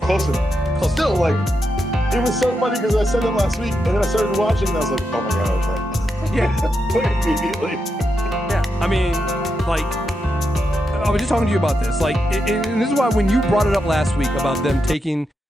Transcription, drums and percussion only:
0.20 cabasa
0.34 kick, cabasa
0.52 cabasa
0.66 djembe slap
0.83 kick, mid tom, cabasa
0.97 finger snap, cabasa
1.15 mid tom, cabasa
1.47 kick, cabasa
1.62 cabasa
1.78 djembe slap, djembe bass, cabasa
1.94 kick, mid tom
2.12 cabasa
2.26 cabasa
2.42 finger snap, djembe slap, djembe tone, cabasa
2.75 cabasa
2.90 kick, cabasa
3.07 cabasa
3.22 djembe slap
3.39 kick, mid tom, cabasa
3.54 finger snap, cabasa
3.71 mid tom, cabasa
3.85 kick, djembe tone
4.03 cabasa
4.18 cabasa
4.34 djembe slap, cabasa
4.49 kick, mid tom, djembe tone, djembe bass
4.66 djembe slap, cabasa
4.81 cabasa
4.98 finger snap, djembe tone, djembe bass, cabasa
5.31 cabasa
5.45 kick, cabasa
5.63 cabasa
5.77 djembe slap
5.94 kick, mid tom, cabasa
6.09 finger snap, cabasa
6.26 mid tom, cabasa
6.58 kick, cabasa
6.73 cabasa
6.90 djembe slap, djembe bass, cabasa
7.05 kick, mid tom
7.22 cabasa
7.37 cabasa
7.53 finger snap, djembe slap, djembe tone, cabasa
7.86 cabasa
8.00 kick, cabasa
8.18 cabasa
8.32 djembe slap
8.49 kick, mid tom, cabasa
8.64 finger snap, cabasa
8.82 mid tom, cabasa
8.96 kick
9.14 cabasa
9.29 cabasa
9.45 djembe slap, cabasa
9.59 kick, mid tom, djembe tone, djembe bass
9.77 djembe slap, cabasa
9.92 cabasa
10.08 finger snap, djembe tone, djembe bass, cabasa
10.42 cabasa
10.56 kick, cabasa
10.73 cabasa
10.87 djembe slap
11.05 kick, mid tom, cabasa
11.19 finger snap, cabasa
11.37 mid tom, cabasa
11.69 kick, cabasa
11.84 cabasa
12.00 djembe slap, djembe bass, cabasa
12.15 kick, mid tom
12.33 cabasa
12.47 cabasa
12.64 finger snap, djembe slap, djembe tone, cabasa
12.96 cabasa
13.11 kick, cabasa
13.29 cabasa
13.43 djembe slap
13.60 kick, mid tom, cabasa
13.74 finger snap, cabasa
13.92 mid tom, cabasa
14.06 kick, djembe slap
14.24 cabasa
14.39 cabasa
14.55 djembe slap, cabasa
14.69 kick, mid tom, djembe tone, djembe bass
14.87 djembe slap, cabasa

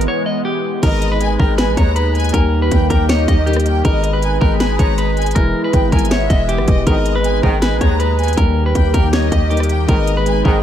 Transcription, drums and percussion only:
0.01 closed hi-hat
0.83 kick, closed hi-hat, crash
1.02 closed hi-hat
1.21 closed hi-hat
1.40 kick
1.58 snare, closed hi-hat
1.77 kick, closed hi-hat
1.96 closed hi-hat
2.15 closed hi-hat
2.20 closed hi-hat
2.24 closed hi-hat
2.29 closed hi-hat
2.34 kick, closed hi-hat
2.71 kick, closed hi-hat
2.90 kick, closed hi-hat
3.09 snare, closed hi-hat
3.28 kick, closed hi-hat
3.47 closed hi-hat
3.53 cross-stick, closed hi-hat
3.60 closed hi-hat
3.66 closed hi-hat
3.85 kick, closed hi-hat
4.04 closed hi-hat
4.22 closed hi-hat
4.41 kick
4.60 snare, closed hi-hat
4.79 kick, closed hi-hat
4.98 closed hi-hat
5.17 closed hi-hat
5.22 closed hi-hat
5.26 closed hi-hat
5.31 closed hi-hat
5.36 kick, closed hi-hat
5.73 kick, closed hi-hat
5.92 kick, closed hi-hat, open hi-hat
5.99 closed hi-hat
6.05 closed hi-hat
6.11 snare, closed hi-hat
6.30 kick, closed hi-hat
6.49 closed hi-hat
6.58 cross-stick
6.68 kick, closed hi-hat
6.87 kick, closed hi-hat
7.06 closed hi-hat
7.24 closed hi-hat
7.43 kick
7.62 snare, closed hi-hat
7.81 kick, closed hi-hat
8.00 closed hi-hat
8.19 closed hi-hat
8.23 closed hi-hat
8.28 closed hi-hat
8.33 closed hi-hat
8.38 kick, closed hi-hat
8.75 kick, closed hi-hat
8.94 kick, closed hi-hat
9.13 snare, closed hi-hat
9.32 kick, closed hi-hat
9.51 closed hi-hat
9.57 cross-stick, closed hi-hat
9.63 closed hi-hat
9.69 closed hi-hat
9.89 kick, closed hi-hat
10.07 closed hi-hat
10.26 closed hi-hat
10.45 kick

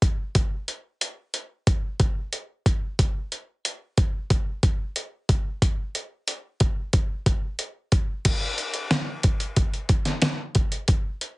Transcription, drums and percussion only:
0.02 kick, closed hi-hat
0.35 kick, closed hi-hat
0.68 closed hi-hat
1.01 closed hi-hat
1.34 closed hi-hat
1.67 kick, closed hi-hat
2.00 kick, closed hi-hat
2.33 closed hi-hat
2.66 kick, closed hi-hat
2.99 kick, closed hi-hat
3.32 closed hi-hat
3.65 closed hi-hat
3.98 kick, closed hi-hat
4.30 kick, closed hi-hat
4.63 kick, closed hi-hat
4.96 closed hi-hat
5.29 kick, closed hi-hat
5.62 kick, closed hi-hat
5.95 closed hi-hat
6.28 closed hi-hat
6.60 kick, closed hi-hat
6.93 kick, closed hi-hat
7.26 kick, closed hi-hat
7.59 closed hi-hat
7.92 kick, closed hi-hat
8.25 kick, closed hi-hat, crash
8.58 closed hi-hat
8.74 closed hi-hat
8.91 snare, closed hi-hat
9.23 kick, closed hi-hat
9.40 closed hi-hat
9.56 kick, closed hi-hat
9.74 closed hi-hat
9.89 kick, closed hi-hat
10.05 snare, closed hi-hat
10.22 snare, closed hi-hat
10.55 kick, closed hi-hat
10.72 closed hi-hat
10.88 kick, closed hi-hat
11.21 closed hi-hat

